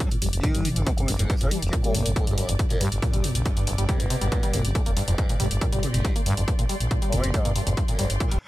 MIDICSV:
0, 0, Header, 1, 5, 480
1, 0, Start_track
1, 0, Key_signature, -2, "minor"
1, 0, Tempo, 431655
1, 963, Time_signature, 4, 2, 24, 8
1, 9327, End_track
2, 0, Start_track
2, 0, Title_t, "String section"
2, 0, Program_c, 0, 48
2, 0, Note_on_c, 0, 55, 72
2, 0, Note_on_c, 0, 67, 70
2, 0, Note_on_c, 0, 74, 73
2, 0, Note_on_c, 0, 86, 70
2, 6311, Note_on_c, 0, 84, 70
2, 6336, Note_off_c, 0, 86, 0
2, 9327, Note_off_c, 0, 55, 0
2, 9327, Note_off_c, 0, 67, 0
2, 9327, Note_off_c, 0, 74, 0
2, 9327, Note_off_c, 0, 84, 0
2, 9327, End_track
3, 0, Start_track
3, 0, Title_t, "Acid bass"
3, 0, Program_c, 1, 38
3, 3, Note_on_c, 1, 43, 86
3, 71, Note_off_c, 1, 43, 0
3, 127, Note_on_c, 1, 46, 76
3, 191, Note_off_c, 1, 46, 0
3, 244, Note_on_c, 1, 55, 78
3, 311, Note_off_c, 1, 55, 0
3, 483, Note_on_c, 1, 46, 84
3, 585, Note_off_c, 1, 46, 0
3, 607, Note_on_c, 1, 55, 77
3, 723, Note_on_c, 1, 46, 98
3, 740, Note_off_c, 1, 55, 0
3, 847, Note_on_c, 1, 50, 75
3, 864, Note_off_c, 1, 46, 0
3, 943, Note_off_c, 1, 50, 0
3, 963, Note_on_c, 1, 31, 85
3, 1031, Note_off_c, 1, 31, 0
3, 1087, Note_on_c, 1, 43, 78
3, 1183, Note_off_c, 1, 43, 0
3, 1203, Note_on_c, 1, 43, 76
3, 1271, Note_off_c, 1, 43, 0
3, 1326, Note_on_c, 1, 41, 74
3, 1390, Note_off_c, 1, 41, 0
3, 1442, Note_on_c, 1, 43, 82
3, 1511, Note_off_c, 1, 43, 0
3, 1567, Note_on_c, 1, 46, 78
3, 1631, Note_off_c, 1, 46, 0
3, 1683, Note_on_c, 1, 55, 72
3, 1751, Note_off_c, 1, 55, 0
3, 1923, Note_on_c, 1, 46, 83
3, 2025, Note_off_c, 1, 46, 0
3, 2047, Note_on_c, 1, 55, 77
3, 2163, Note_on_c, 1, 46, 103
3, 2180, Note_off_c, 1, 55, 0
3, 2286, Note_on_c, 1, 50, 77
3, 2303, Note_off_c, 1, 46, 0
3, 2382, Note_off_c, 1, 50, 0
3, 2402, Note_on_c, 1, 31, 83
3, 2471, Note_off_c, 1, 31, 0
3, 2526, Note_on_c, 1, 43, 79
3, 2623, Note_off_c, 1, 43, 0
3, 2642, Note_on_c, 1, 43, 76
3, 2711, Note_off_c, 1, 43, 0
3, 2766, Note_on_c, 1, 41, 75
3, 2830, Note_off_c, 1, 41, 0
3, 2882, Note_on_c, 1, 43, 80
3, 2951, Note_off_c, 1, 43, 0
3, 3006, Note_on_c, 1, 46, 77
3, 3070, Note_off_c, 1, 46, 0
3, 3122, Note_on_c, 1, 55, 78
3, 3191, Note_off_c, 1, 55, 0
3, 3362, Note_on_c, 1, 46, 84
3, 3465, Note_off_c, 1, 46, 0
3, 3487, Note_on_c, 1, 55, 77
3, 3603, Note_on_c, 1, 46, 96
3, 3619, Note_off_c, 1, 55, 0
3, 3726, Note_on_c, 1, 50, 74
3, 3743, Note_off_c, 1, 46, 0
3, 3822, Note_off_c, 1, 50, 0
3, 3842, Note_on_c, 1, 31, 83
3, 3911, Note_off_c, 1, 31, 0
3, 3966, Note_on_c, 1, 43, 77
3, 4062, Note_off_c, 1, 43, 0
3, 4082, Note_on_c, 1, 43, 76
3, 4124, Note_off_c, 1, 43, 0
3, 4207, Note_on_c, 1, 55, 77
3, 4271, Note_off_c, 1, 55, 0
3, 4322, Note_on_c, 1, 55, 83
3, 4446, Note_on_c, 1, 43, 109
3, 4462, Note_off_c, 1, 55, 0
3, 4510, Note_off_c, 1, 43, 0
3, 4562, Note_on_c, 1, 48, 75
3, 4631, Note_off_c, 1, 48, 0
3, 4686, Note_on_c, 1, 55, 75
3, 4750, Note_off_c, 1, 55, 0
3, 4802, Note_on_c, 1, 46, 80
3, 4904, Note_off_c, 1, 46, 0
3, 4925, Note_on_c, 1, 55, 74
3, 5042, Note_on_c, 1, 46, 98
3, 5058, Note_off_c, 1, 55, 0
3, 5166, Note_on_c, 1, 50, 78
3, 5182, Note_off_c, 1, 46, 0
3, 5262, Note_off_c, 1, 50, 0
3, 5283, Note_on_c, 1, 31, 86
3, 5351, Note_off_c, 1, 31, 0
3, 5407, Note_on_c, 1, 58, 80
3, 5471, Note_off_c, 1, 58, 0
3, 5524, Note_on_c, 1, 43, 76
3, 5591, Note_off_c, 1, 43, 0
3, 5647, Note_on_c, 1, 41, 74
3, 5711, Note_off_c, 1, 41, 0
3, 5763, Note_on_c, 1, 43, 83
3, 5831, Note_off_c, 1, 43, 0
3, 5887, Note_on_c, 1, 46, 73
3, 5951, Note_off_c, 1, 46, 0
3, 6003, Note_on_c, 1, 55, 77
3, 6071, Note_off_c, 1, 55, 0
3, 6243, Note_on_c, 1, 46, 78
3, 6345, Note_off_c, 1, 46, 0
3, 6367, Note_on_c, 1, 55, 79
3, 6482, Note_on_c, 1, 46, 100
3, 6499, Note_off_c, 1, 55, 0
3, 6607, Note_on_c, 1, 50, 74
3, 6623, Note_off_c, 1, 46, 0
3, 6703, Note_off_c, 1, 50, 0
3, 6723, Note_on_c, 1, 31, 84
3, 6791, Note_off_c, 1, 31, 0
3, 6846, Note_on_c, 1, 58, 77
3, 6910, Note_off_c, 1, 58, 0
3, 6963, Note_on_c, 1, 43, 75
3, 7031, Note_off_c, 1, 43, 0
3, 7087, Note_on_c, 1, 41, 73
3, 7150, Note_off_c, 1, 41, 0
3, 7204, Note_on_c, 1, 43, 83
3, 7271, Note_off_c, 1, 43, 0
3, 7328, Note_on_c, 1, 46, 79
3, 7391, Note_off_c, 1, 46, 0
3, 7443, Note_on_c, 1, 55, 74
3, 7511, Note_off_c, 1, 55, 0
3, 7683, Note_on_c, 1, 46, 86
3, 7785, Note_off_c, 1, 46, 0
3, 7807, Note_on_c, 1, 55, 76
3, 7922, Note_on_c, 1, 46, 102
3, 7939, Note_off_c, 1, 55, 0
3, 8046, Note_on_c, 1, 50, 78
3, 8063, Note_off_c, 1, 46, 0
3, 8143, Note_off_c, 1, 50, 0
3, 8163, Note_on_c, 1, 31, 80
3, 8231, Note_off_c, 1, 31, 0
3, 8286, Note_on_c, 1, 58, 81
3, 8350, Note_off_c, 1, 58, 0
3, 8402, Note_on_c, 1, 43, 76
3, 8470, Note_off_c, 1, 43, 0
3, 8526, Note_on_c, 1, 41, 78
3, 8590, Note_off_c, 1, 41, 0
3, 8642, Note_on_c, 1, 43, 83
3, 8711, Note_off_c, 1, 43, 0
3, 8766, Note_on_c, 1, 46, 77
3, 8830, Note_off_c, 1, 46, 0
3, 8882, Note_on_c, 1, 55, 75
3, 8951, Note_off_c, 1, 55, 0
3, 9122, Note_on_c, 1, 46, 85
3, 9225, Note_off_c, 1, 46, 0
3, 9246, Note_on_c, 1, 55, 78
3, 9327, Note_off_c, 1, 55, 0
3, 9327, End_track
4, 0, Start_track
4, 0, Title_t, "FM bass"
4, 0, Program_c, 2, 39
4, 243, Note_on_c, 2, 29, 95
4, 325, Note_off_c, 2, 29, 0
4, 367, Note_on_c, 2, 29, 82
4, 444, Note_off_c, 2, 29, 0
4, 606, Note_on_c, 2, 31, 75
4, 683, Note_off_c, 2, 31, 0
4, 846, Note_on_c, 2, 31, 78
4, 923, Note_off_c, 2, 31, 0
4, 1202, Note_on_c, 2, 31, 97
4, 1284, Note_off_c, 2, 31, 0
4, 1326, Note_on_c, 2, 31, 81
4, 1403, Note_off_c, 2, 31, 0
4, 1566, Note_on_c, 2, 29, 78
4, 1643, Note_off_c, 2, 29, 0
4, 1806, Note_on_c, 2, 29, 79
4, 1883, Note_off_c, 2, 29, 0
4, 2163, Note_on_c, 2, 31, 96
4, 2245, Note_off_c, 2, 31, 0
4, 2287, Note_on_c, 2, 31, 85
4, 2364, Note_off_c, 2, 31, 0
4, 2527, Note_on_c, 2, 31, 76
4, 2604, Note_off_c, 2, 31, 0
4, 2767, Note_on_c, 2, 31, 80
4, 2843, Note_off_c, 2, 31, 0
4, 3123, Note_on_c, 2, 43, 92
4, 3205, Note_off_c, 2, 43, 0
4, 3246, Note_on_c, 2, 31, 82
4, 3323, Note_off_c, 2, 31, 0
4, 3487, Note_on_c, 2, 34, 77
4, 3564, Note_off_c, 2, 34, 0
4, 3726, Note_on_c, 2, 34, 78
4, 3803, Note_off_c, 2, 34, 0
4, 4082, Note_on_c, 2, 31, 96
4, 4164, Note_off_c, 2, 31, 0
4, 4206, Note_on_c, 2, 31, 80
4, 4283, Note_off_c, 2, 31, 0
4, 4446, Note_on_c, 2, 31, 76
4, 4523, Note_off_c, 2, 31, 0
4, 4687, Note_on_c, 2, 31, 83
4, 4764, Note_off_c, 2, 31, 0
4, 5042, Note_on_c, 2, 31, 94
4, 5124, Note_off_c, 2, 31, 0
4, 5166, Note_on_c, 2, 31, 82
4, 5243, Note_off_c, 2, 31, 0
4, 5406, Note_on_c, 2, 29, 77
4, 5483, Note_off_c, 2, 29, 0
4, 5646, Note_on_c, 2, 29, 82
4, 5723, Note_off_c, 2, 29, 0
4, 6003, Note_on_c, 2, 31, 93
4, 6085, Note_off_c, 2, 31, 0
4, 6127, Note_on_c, 2, 31, 80
4, 6204, Note_off_c, 2, 31, 0
4, 6367, Note_on_c, 2, 31, 74
4, 6444, Note_off_c, 2, 31, 0
4, 6607, Note_on_c, 2, 31, 79
4, 6684, Note_off_c, 2, 31, 0
4, 6963, Note_on_c, 2, 43, 94
4, 7045, Note_off_c, 2, 43, 0
4, 7086, Note_on_c, 2, 31, 81
4, 7163, Note_off_c, 2, 31, 0
4, 7327, Note_on_c, 2, 34, 76
4, 7403, Note_off_c, 2, 34, 0
4, 7567, Note_on_c, 2, 34, 79
4, 7644, Note_off_c, 2, 34, 0
4, 7923, Note_on_c, 2, 29, 96
4, 8005, Note_off_c, 2, 29, 0
4, 8047, Note_on_c, 2, 29, 83
4, 8124, Note_off_c, 2, 29, 0
4, 8288, Note_on_c, 2, 31, 77
4, 8364, Note_off_c, 2, 31, 0
4, 8527, Note_on_c, 2, 31, 82
4, 8604, Note_off_c, 2, 31, 0
4, 8883, Note_on_c, 2, 31, 90
4, 8965, Note_off_c, 2, 31, 0
4, 9007, Note_on_c, 2, 31, 81
4, 9083, Note_off_c, 2, 31, 0
4, 9247, Note_on_c, 2, 29, 76
4, 9324, Note_off_c, 2, 29, 0
4, 9327, End_track
5, 0, Start_track
5, 0, Title_t, "Drums"
5, 3, Note_on_c, 9, 36, 121
5, 3, Note_on_c, 9, 42, 68
5, 114, Note_off_c, 9, 42, 0
5, 115, Note_off_c, 9, 36, 0
5, 127, Note_on_c, 9, 42, 68
5, 238, Note_off_c, 9, 42, 0
5, 243, Note_on_c, 9, 46, 109
5, 354, Note_off_c, 9, 46, 0
5, 367, Note_on_c, 9, 42, 71
5, 478, Note_off_c, 9, 42, 0
5, 483, Note_on_c, 9, 36, 117
5, 483, Note_on_c, 9, 42, 69
5, 594, Note_off_c, 9, 36, 0
5, 594, Note_off_c, 9, 42, 0
5, 607, Note_on_c, 9, 42, 68
5, 718, Note_off_c, 9, 42, 0
5, 723, Note_on_c, 9, 46, 92
5, 834, Note_off_c, 9, 46, 0
5, 847, Note_on_c, 9, 42, 67
5, 958, Note_off_c, 9, 42, 0
5, 962, Note_on_c, 9, 42, 64
5, 963, Note_on_c, 9, 36, 122
5, 1074, Note_off_c, 9, 36, 0
5, 1074, Note_off_c, 9, 42, 0
5, 1087, Note_on_c, 9, 42, 66
5, 1198, Note_off_c, 9, 42, 0
5, 1203, Note_on_c, 9, 46, 113
5, 1314, Note_off_c, 9, 46, 0
5, 1327, Note_on_c, 9, 42, 67
5, 1438, Note_off_c, 9, 42, 0
5, 1443, Note_on_c, 9, 36, 127
5, 1443, Note_on_c, 9, 42, 65
5, 1554, Note_off_c, 9, 36, 0
5, 1554, Note_off_c, 9, 42, 0
5, 1566, Note_on_c, 9, 42, 69
5, 1677, Note_off_c, 9, 42, 0
5, 1682, Note_on_c, 9, 46, 94
5, 1794, Note_off_c, 9, 46, 0
5, 1807, Note_on_c, 9, 42, 70
5, 1918, Note_off_c, 9, 42, 0
5, 1923, Note_on_c, 9, 36, 125
5, 1923, Note_on_c, 9, 42, 68
5, 2034, Note_off_c, 9, 36, 0
5, 2034, Note_off_c, 9, 42, 0
5, 2047, Note_on_c, 9, 42, 68
5, 2158, Note_off_c, 9, 42, 0
5, 2163, Note_on_c, 9, 46, 108
5, 2274, Note_off_c, 9, 46, 0
5, 2287, Note_on_c, 9, 42, 68
5, 2398, Note_off_c, 9, 42, 0
5, 2403, Note_on_c, 9, 36, 122
5, 2403, Note_on_c, 9, 42, 70
5, 2514, Note_off_c, 9, 36, 0
5, 2514, Note_off_c, 9, 42, 0
5, 2527, Note_on_c, 9, 42, 70
5, 2638, Note_off_c, 9, 42, 0
5, 2643, Note_on_c, 9, 46, 96
5, 2754, Note_off_c, 9, 46, 0
5, 2766, Note_on_c, 9, 42, 66
5, 2878, Note_off_c, 9, 42, 0
5, 2883, Note_on_c, 9, 36, 119
5, 2883, Note_on_c, 9, 42, 64
5, 2994, Note_off_c, 9, 36, 0
5, 2994, Note_off_c, 9, 42, 0
5, 3006, Note_on_c, 9, 42, 62
5, 3117, Note_off_c, 9, 42, 0
5, 3123, Note_on_c, 9, 46, 114
5, 3234, Note_off_c, 9, 46, 0
5, 3247, Note_on_c, 9, 42, 64
5, 3358, Note_off_c, 9, 42, 0
5, 3363, Note_on_c, 9, 36, 119
5, 3363, Note_on_c, 9, 42, 64
5, 3474, Note_off_c, 9, 36, 0
5, 3474, Note_off_c, 9, 42, 0
5, 3486, Note_on_c, 9, 42, 65
5, 3597, Note_off_c, 9, 42, 0
5, 3602, Note_on_c, 9, 46, 98
5, 3714, Note_off_c, 9, 46, 0
5, 3726, Note_on_c, 9, 42, 66
5, 3838, Note_off_c, 9, 42, 0
5, 3843, Note_on_c, 9, 36, 123
5, 3843, Note_on_c, 9, 42, 65
5, 3954, Note_off_c, 9, 36, 0
5, 3954, Note_off_c, 9, 42, 0
5, 3967, Note_on_c, 9, 42, 63
5, 4078, Note_off_c, 9, 42, 0
5, 4083, Note_on_c, 9, 46, 106
5, 4194, Note_off_c, 9, 46, 0
5, 4207, Note_on_c, 9, 42, 65
5, 4318, Note_off_c, 9, 42, 0
5, 4323, Note_on_c, 9, 36, 122
5, 4323, Note_on_c, 9, 42, 67
5, 4434, Note_off_c, 9, 36, 0
5, 4434, Note_off_c, 9, 42, 0
5, 4447, Note_on_c, 9, 42, 67
5, 4558, Note_off_c, 9, 42, 0
5, 4563, Note_on_c, 9, 46, 92
5, 4674, Note_off_c, 9, 46, 0
5, 4687, Note_on_c, 9, 42, 63
5, 4798, Note_off_c, 9, 42, 0
5, 4803, Note_on_c, 9, 36, 114
5, 4803, Note_on_c, 9, 42, 62
5, 4914, Note_off_c, 9, 36, 0
5, 4914, Note_off_c, 9, 42, 0
5, 4926, Note_on_c, 9, 42, 62
5, 5038, Note_off_c, 9, 42, 0
5, 5043, Note_on_c, 9, 46, 106
5, 5154, Note_off_c, 9, 46, 0
5, 5167, Note_on_c, 9, 42, 63
5, 5278, Note_off_c, 9, 42, 0
5, 5283, Note_on_c, 9, 36, 119
5, 5283, Note_on_c, 9, 42, 62
5, 5394, Note_off_c, 9, 36, 0
5, 5394, Note_off_c, 9, 42, 0
5, 5406, Note_on_c, 9, 42, 63
5, 5518, Note_off_c, 9, 42, 0
5, 5523, Note_on_c, 9, 46, 91
5, 5634, Note_off_c, 9, 46, 0
5, 5646, Note_on_c, 9, 42, 65
5, 5757, Note_off_c, 9, 42, 0
5, 5763, Note_on_c, 9, 36, 121
5, 5763, Note_on_c, 9, 42, 62
5, 5874, Note_off_c, 9, 36, 0
5, 5874, Note_off_c, 9, 42, 0
5, 5886, Note_on_c, 9, 42, 63
5, 5998, Note_off_c, 9, 42, 0
5, 6002, Note_on_c, 9, 45, 94
5, 6002, Note_on_c, 9, 46, 107
5, 6114, Note_off_c, 9, 45, 0
5, 6114, Note_off_c, 9, 46, 0
5, 6126, Note_on_c, 9, 42, 66
5, 6237, Note_off_c, 9, 42, 0
5, 6243, Note_on_c, 9, 36, 112
5, 6243, Note_on_c, 9, 42, 67
5, 6354, Note_off_c, 9, 36, 0
5, 6354, Note_off_c, 9, 42, 0
5, 6366, Note_on_c, 9, 42, 65
5, 6366, Note_on_c, 9, 45, 98
5, 6478, Note_off_c, 9, 42, 0
5, 6478, Note_off_c, 9, 45, 0
5, 6483, Note_on_c, 9, 46, 88
5, 6594, Note_off_c, 9, 46, 0
5, 6606, Note_on_c, 9, 42, 62
5, 6606, Note_on_c, 9, 45, 83
5, 6718, Note_off_c, 9, 42, 0
5, 6718, Note_off_c, 9, 45, 0
5, 6723, Note_on_c, 9, 36, 113
5, 6723, Note_on_c, 9, 42, 61
5, 6834, Note_off_c, 9, 36, 0
5, 6834, Note_off_c, 9, 42, 0
5, 6847, Note_on_c, 9, 42, 62
5, 6958, Note_off_c, 9, 42, 0
5, 6963, Note_on_c, 9, 46, 103
5, 7074, Note_off_c, 9, 46, 0
5, 7087, Note_on_c, 9, 42, 64
5, 7198, Note_off_c, 9, 42, 0
5, 7203, Note_on_c, 9, 36, 110
5, 7203, Note_on_c, 9, 42, 64
5, 7314, Note_off_c, 9, 36, 0
5, 7314, Note_off_c, 9, 42, 0
5, 7327, Note_on_c, 9, 42, 62
5, 7438, Note_off_c, 9, 42, 0
5, 7443, Note_on_c, 9, 46, 88
5, 7554, Note_off_c, 9, 46, 0
5, 7567, Note_on_c, 9, 42, 62
5, 7678, Note_off_c, 9, 42, 0
5, 7683, Note_on_c, 9, 36, 118
5, 7683, Note_on_c, 9, 42, 63
5, 7794, Note_off_c, 9, 36, 0
5, 7794, Note_off_c, 9, 42, 0
5, 7806, Note_on_c, 9, 42, 62
5, 7918, Note_off_c, 9, 42, 0
5, 7923, Note_on_c, 9, 45, 90
5, 7923, Note_on_c, 9, 46, 100
5, 8034, Note_off_c, 9, 45, 0
5, 8034, Note_off_c, 9, 46, 0
5, 8046, Note_on_c, 9, 42, 65
5, 8157, Note_off_c, 9, 42, 0
5, 8162, Note_on_c, 9, 42, 66
5, 8163, Note_on_c, 9, 36, 110
5, 8273, Note_off_c, 9, 42, 0
5, 8274, Note_off_c, 9, 36, 0
5, 8286, Note_on_c, 9, 42, 66
5, 8286, Note_on_c, 9, 45, 93
5, 8397, Note_off_c, 9, 42, 0
5, 8397, Note_off_c, 9, 45, 0
5, 8402, Note_on_c, 9, 46, 87
5, 8513, Note_off_c, 9, 46, 0
5, 8526, Note_on_c, 9, 42, 63
5, 8526, Note_on_c, 9, 45, 81
5, 8638, Note_off_c, 9, 42, 0
5, 8638, Note_off_c, 9, 45, 0
5, 8642, Note_on_c, 9, 42, 64
5, 8643, Note_on_c, 9, 36, 106
5, 8754, Note_off_c, 9, 36, 0
5, 8754, Note_off_c, 9, 42, 0
5, 8766, Note_on_c, 9, 42, 63
5, 8877, Note_off_c, 9, 42, 0
5, 8882, Note_on_c, 9, 46, 102
5, 8993, Note_off_c, 9, 46, 0
5, 9006, Note_on_c, 9, 42, 65
5, 9117, Note_off_c, 9, 42, 0
5, 9122, Note_on_c, 9, 42, 66
5, 9123, Note_on_c, 9, 36, 115
5, 9234, Note_off_c, 9, 36, 0
5, 9234, Note_off_c, 9, 42, 0
5, 9246, Note_on_c, 9, 42, 67
5, 9327, Note_off_c, 9, 42, 0
5, 9327, End_track
0, 0, End_of_file